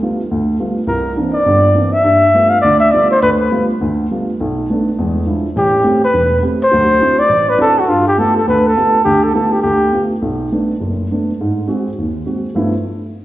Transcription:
0.02 G3 A3 B3 F4
0.31 D2
0.59 G3 A3 B3 F4
0.87 C2 A#4
1.17 E3 A#3 C4 D4
1.34 D5
1.46 G1 G2
1.75 E3 A#3 C4 D4
1.93 E5
2.04 G2
2.34 G3 A3 B3 F4
2.50 F5
2.61 D2 D3 D5
2.80 E5
2.91 G3 A3 B3 F4 D5
3.11 C5
3.22 D2 B4
3.39 B4
3.51 G3 A3 B3 F4
3.81 D2 D3
4.11 G3 A3 B3 F4
4.40 B1
4.70 A3 B3 D4
4.99 E2 G#3
5.27 F3 G#3 D4 E4
5.56 A1 G4
5.84 A3 C4 G4
6.04 B4
6.14 E1
6.42 A3 C4 G4
6.63 C5
6.71 D2 F#3
7.01 C4 D4 E4 F#4
7.19 D5
7.29 A1
7.49 B4
7.58 C4 D4 E4 F#4 A4
7.79 F#4
7.88 G2 F4
8.08 G4
8.18 A3 B3 F4 G4 A4
8.37 A4
8.47 D2 B4
8.67 A4
8.76 A3 B3 F4 G4
9.04 D2 D3 G4
9.24 A4
9.34 A3 B3 F4 G4 A4
9.52 G4
9.62 D2 G4
9.93 A3 B3 F4 G4
10.22 B1
10.52 A3 B3 D4
10.80 F#1
11.11 A3 B3 D4
11.41 G#2
11.67 G#3 C4 F#4
11.98 D#2
12.26 G#3 C4 F#4
12.55 G2 F3 A3 B3 E4

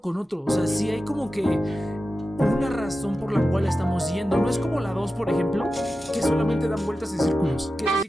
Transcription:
0.47 G#1 G#2 D#4 G4 G#4 C5
1.44 G#1 G#2 D#4 F#4 G#4 C5
2.40 C#2 C#3 C#4 D#4 G#4 C5
2.47 F4
3.35 F1 F2 D#4 F4 A4 C5
3.68 A5
3.84 F5
4.00 D#5
4.31 A#1 A#2 C#4 F4 G#4 A#4
5.27 C#4 F4 G#4 A#4
5.60 F5 G#5
5.76 C#5 F5
6.08 A#4 C#5
6.23 D#2 D#3 C#4 D#4 G#4 A#4
7.19 D#2 D#3 C#4 D#4 G4 A#4
7.85 C4 D#4 G4

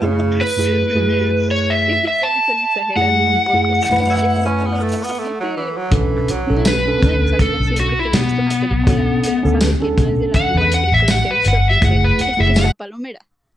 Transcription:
0.01 F#2 C#3 A3 E4 G#4
0.41 B4
0.57 F#2 A3 E4 G#4
0.94 F#2 A3 E4 G#4
1.51 C#5
1.70 E5
2.07 E5
2.23 A5
2.95 F#2 A3 E4 G#4 F#5
3.53 F#2 A3 E4 G#4
3.90 F#2 A3 E4 B4
4.10 E4
4.45 C#4
4.66 B3
4.82 A3
5.04 B3
5.19 A3
5.40 F#3
5.57 E3
5.77 F#3
5.91 B1 E3 C#4 D4 A4, kick, closed hi-hat
6.28 F#3, muted fingered electric bass stroke, closed hi-hat
6.47 B1 C#4 D4 A4
6.65 B4, snare, closed hi-hat, tambourine
6.85 C#4 D4 A4
7.02 D2, kick, closed hi-hat
7.39 A4, kick, closed hi-hat
7.60 B1
7.76 F#4, closed hi-hat
7.99 E4
8.13 B2 B3, snare, closed hi-hat, tambourine
8.50 closed hi-hat
8.71 B1
8.86 B2 C#4 D4 A4, kick, closed hi-hat
9.24 closed hi-hat
9.43 D2 C#4 D4 A4
9.61 snare, closed hi-hat, tambourine
9.80 C#4 D4 A4
9.98 B2, kick, closed hi-hat
10.34 F#5, muted fingered electric bass stroke, kick, closed hi-hat
10.55 E2 B4
10.72 F#5, closed hi-hat
10.92 A1 E5
11.08 F#5, snare, closed hi-hat, tambourine
11.31 B4
11.45 G1 F#5, closed hi-hat
11.69 E5
11.81 F#1 A3 E4 G#4 F#5, kick, closed hi-hat
12.04 B4
12.19 F#5, muted fingered electric bass stroke, closed hi-hat
12.37 F#1 A3 E4 G#4 E5
12.56 F#5, snare, closed hi-hat, tambourine

